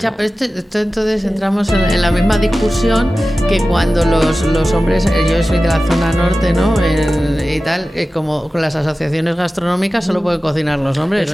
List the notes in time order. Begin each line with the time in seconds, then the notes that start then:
1.69 D1 F3 E5, closed hi-hat
1.89 A3, closed hi-hat
2.01 F5
2.11 D1 D4 F5
2.32 D1 E4 E5, closed hi-hat
2.53 F4 D5, snare, clap, closed hi-hat
2.74 D1 F3, closed hi-hat
2.96 A3, closed hi-hat
3.07 A2
3.17 D4 C#5, open hi-hat
3.22 D1
3.38 D1 F3 D5, closed hi-hat
3.59 A3 A#4, closed hi-hat
3.70 D2
3.80 D1 D4
4.01 D1 E4 A4, closed hi-hat
4.22 F4 C#5, snare, clap, closed hi-hat
4.33 D2
4.43 D1 F3 D5, closed hi-hat
4.55 closed hi-hat
4.64 D1 A3 A4, closed hi-hat
4.86 D4 A#4
5.07 A1 E3 D5, closed hi-hat
5.27 A3, closed hi-hat
5.39 E5
5.49 A1 C#4 E5
5.70 A1 E4 D5, closed hi-hat
5.91 C#5 E5, snare, clap, closed hi-hat
6.12 A1 E3, closed hi-hat
6.34 A3, closed hi-hat
6.55 C#4 A#4, open hi-hat
6.75 A1 E3 C#5, closed hi-hat
6.97 A3 A#4, closed hi-hat
7.03 closed hi-hat
7.08 cross-stick, closed hi-hat
7.13 closed hi-hat
7.18 A1 C#4
7.39 A1 E4 A4, closed hi-hat
7.60 C#5 E5
7.81 E3 D5
8.03 A3 E5
8.24 C#4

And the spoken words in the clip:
Ya, pero esto, esto entonces entramos en, en la misma discusión que cuando los, los hombres, eh, yo soy de la zona norte, ¿no? En- y tal, eh, como con las asociaciones gastronómicas solo pueden cocinar los hombres.